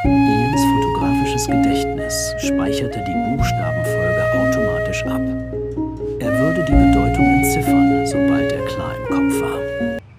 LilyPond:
<<
  \new Staff \with { instrumentName = "Flute" } { \time 7/4 \key bes \minor \tempo 4 = 126 aes''4 bes''4 aes''4 f''4 ees''4 des''4 f''4 | f''8 ees''1 r4. ees''4 | f''4 ges''4 f''4 des''4 c''4 bes'4 des''4 | }
  \new Staff \with { instrumentName = "Felt piano" } { \time 7/4 \key bes \minor des'8 aes'8 des'8 aes'8 des'8 aes'8 des'8 aes'4 r8 des'8 aes'4 bes8~ | bes8 r8 aes'4 c'8 aes'4 c'4 aes'8 ees'8 aes'8 c'4 | des'8 aes'8 des'8 aes'8 des'8 aes'8 des'8 aes'4 r8 des'8 aes'4 bes8 | }
  \new Staff \with { instrumentName = "Upright bass" } { \clef bass \time 7/4 \key bes \minor bes,,1.~ bes,,4 | bes,,1.~ bes,,4 | bes,,1.~ bes,,4 | }
>>